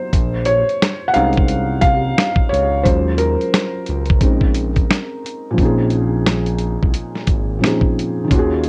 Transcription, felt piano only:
0.00 0.14 F#3 medium
0.00 0.15 B3 soft
0.00 0.15 D#4 soft
0.00 0.14 E4 medium
0.00 0.42 C5 loud
0.46 1.11 C#5 loud
1.08 1.14 F#5 medium
1.14 2.13 G#3 medium
1.14 2.13 C4 medium
1.14 2.14 C#4 medium
1.14 2.14 D#4 medium
1.14 1.79 F5 loud
1.81 2.52 F5 loud
2.49 2.82 C#5 loud
2.83 3.83 F#3 medium
2.83 3.83 G#3 soft
2.83 3.84 C#4 medium
2.83 3.83 F4 medium
2.83 3.20 C5 medium
3.18 5.19 A#4 medium
4.21 4.69 G#3 medium
4.21 4.69 C4 soft
4.21 4.70 C#4 soft
4.21 4.70 D#4 medium
5.50 7.55 A#2 medium
5.50 7.56 F3 medium
5.57 7.58 C4 medium
5.57 7.59 C#4 medium
5.62 7.61 D#4 medium
5.62 7.62 G#4 medium
7.59 8.29 A#2 medium
7.59 8.30 F3 medium
7.59 8.31 C4 medium
7.64 8.26 C#4 medium
7.64 8.32 D#4 medium
7.64 8.33 G#4 medium
8.24 8.68 D#3 medium
8.24 8.68 C#4 medium
8.31 8.68 F4 medium
8.31 8.68 F#4 medium
8.39 8.68 G#4 medium

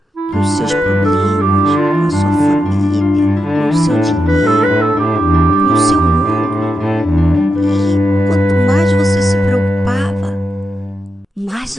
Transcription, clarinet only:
0.16 0.35 E4 medium
0.33 0.69 D4 medium
0.70 1.02 B4 medium
1.05 1.43 A4 medium
1.41 1.77 G4 medium
1.77 2.10 F4 medium
2.12 2.79 D4 medium
3.73 3.92 E4 medium
3.90 4.26 D4 medium
4.27 4.48 B4 medium
4.46 4.65 A4 medium
4.63 4.82 B4 medium
4.81 4.99 A4 medium
4.99 7.14 G4 medium
7.56 10.88 B4 medium

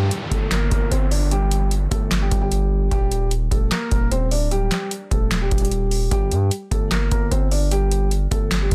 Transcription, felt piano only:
0.31 0.48 A3 medium
0.31 0.47 A4 medium
0.52 0.68 A#3 medium
0.52 0.67 A#4 medium
0.72 0.88 A#3 medium
0.72 0.87 A#4 medium
0.91 1.08 C4 medium
0.91 1.07 C5 medium
1.11 1.28 D4 medium
1.11 1.27 D5 medium
1.31 1.69 G3 medium
1.31 1.69 G4 loud
1.91 2.20 A3 medium
1.91 2.20 A4 medium
2.21 2.38 G3 medium
2.21 2.37 G4 medium
2.41 2.89 G3 medium
2.41 2.88 G4 medium
2.91 3.29 G3 medium
2.91 3.29 G4 loud
3.52 3.68 A3 medium
3.52 3.67 A4 medium
3.72 3.88 A#3 medium
3.72 3.87 A#4 medium
3.91 4.08 A#3 medium
3.91 4.07 A#4 medium
4.11 4.28 C4 medium
4.11 4.27 C5 medium
4.31 4.48 D4 medium
4.31 4.47 D5 medium
4.51 4.89 G3 medium
4.51 4.89 G4 loud
5.12 5.40 A3 medium
5.12 5.40 A4 medium
5.41 5.58 G3 medium
5.41 5.57 G4 medium
5.61 6.09 G3 medium
5.61 6.08 G4 medium
6.12 6.50 G3 medium
6.12 6.49 G4 loud
6.71 6.88 A3 medium
6.71 6.87 A4 medium
6.91 7.08 A#3 medium
6.91 7.07 A#4 medium
7.11 7.28 A#3 medium
7.11 7.27 A#4 medium
7.31 7.48 C4 medium
7.31 7.47 C5 medium
7.52 7.68 D4 medium
7.52 7.67 D5 medium
7.71 8.09 G3 medium
7.71 8.09 G4 loud
8.31 8.60 A3 medium
8.31 8.60 A4 medium
8.61 8.74 G3 medium
8.61 8.74 G4 medium

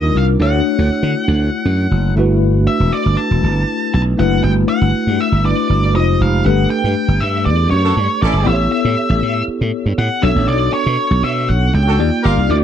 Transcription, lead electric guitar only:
0.00 0.18 D#5 medium
0.17 0.24 F5 medium
0.42 2.14 F#5 medium
2.67 2.94 E5 medium
2.92 3.19 D5 medium
3.17 3.93 A5 loud
3.94 4.01 A5 loud
4.19 4.43 F#5 medium
4.44 4.51 G5 loud
4.69 5.21 F#5 medium
5.21 5.45 E5 medium
5.46 5.92 D5 medium
5.96 6.21 D#5 medium
6.22 6.46 F5 medium
6.46 6.70 F#5 loud
6.70 7.22 G5 loud
7.21 7.45 E5 medium
7.45 7.70 D5 loud
7.71 8.22 C#5 medium
8.22 8.47 D5 medium
8.47 8.71 E5 medium
8.72 9.44 E5 medium
9.99 10.24 F#5 medium
10.23 10.47 E5 medium
10.48 10.73 D5 loud
10.73 11.24 C#5 medium
11.24 11.50 E5 medium
11.49 11.74 F#5 loud
11.75 12.25 G5 loud
12.26 12.51 F5 medium
12.51 12.56 D5 loud

